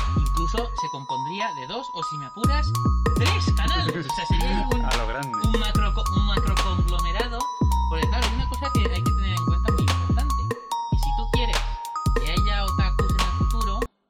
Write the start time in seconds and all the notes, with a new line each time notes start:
Already playing: C#6
0.06 F#2
0.16 F#1
0.26 closed hi-hat
0.37 C#6, closed hi-hat
0.58 cross-stick, closed hi-hat
0.78 B5
1.09 A#5
1.40 B5
2.02 D#6
2.44 A#1 D#6, closed hi-hat
2.65 A#2
2.75 C#6, closed hi-hat
2.85 A#1
3.06 A#1 D#6, cross-stick, closed hi-hat
3.16 F2, closed hi-hat
3.27 C#6, clap, closed hi-hat
3.47 A#1
3.57 closed hi-hat
3.68 C#6, closed hi-hat
3.78 A#2
3.89 cross-stick, closed hi-hat
4.09 A#5, closed hi-hat
4.30 D#1
4.41 G#5, closed hi-hat
4.71 D#1 A#5, cross-stick, closed hi-hat
4.92 clap
5.23 closed hi-hat
5.34 D#6
5.44 D#1, closed hi-hat
5.54 cross-stick, open hi-hat
5.64 closed hi-hat
5.75 F#1 D#6, closed hi-hat
6.06 F#2 C#6, closed hi-hat
6.16 F#1
6.37 F#1 D#6, cross-stick, closed hi-hat
6.47 F#1, closed hi-hat
6.58 C#6, clap, closed hi-hat
6.68 F#2
6.78 F#1
6.88 closed hi-hat
6.99 C#6, closed hi-hat
7.20 cross-stick, closed hi-hat
7.40 B5, closed hi-hat
7.61 B1
7.71 A#5, closed hi-hat
8.02 B1 B5, cross-stick, closed hi-hat
8.23 clap
8.54 D#2, closed hi-hat
8.65 B1 D#6
8.75 B1, closed hi-hat
8.85 cross-stick
8.96 B2, closed hi-hat
9.06 A#1 D#6, closed hi-hat
9.27 A#2
9.37 C#6, closed hi-hat
9.47 A#1
9.68 A#1 D#6, cross-stick, closed hi-hat
9.78 F2, closed hi-hat
9.89 C#6, clap, closed hi-hat
10.09 A#1
10.19 closed hi-hat
10.30 C#6, closed hi-hat
10.40 A#2
10.51 cross-stick, closed hi-hat
10.71 A#5, closed hi-hat
10.92 D#1
11.03 G#5, closed hi-hat
11.34 D#1 A#5, cross-stick, closed hi-hat
11.54 clap
11.85 closed hi-hat
11.96 D#6
12.06 D#1, closed hi-hat
12.16 cross-stick, open hi-hat
12.27 closed hi-hat
12.37 F#1 D#6, closed hi-hat
12.68 F#2 C#6, closed hi-hat
12.78 F#1
12.99 F#1 D#6, cross-stick, closed hi-hat
13.09 F#1, closed hi-hat
13.20 C#6, clap, closed hi-hat
13.30 F#2
13.40 F#1
13.51 closed hi-hat
13.61 C#6, closed hi-hat
13.82 cross-stick, closed hi-hat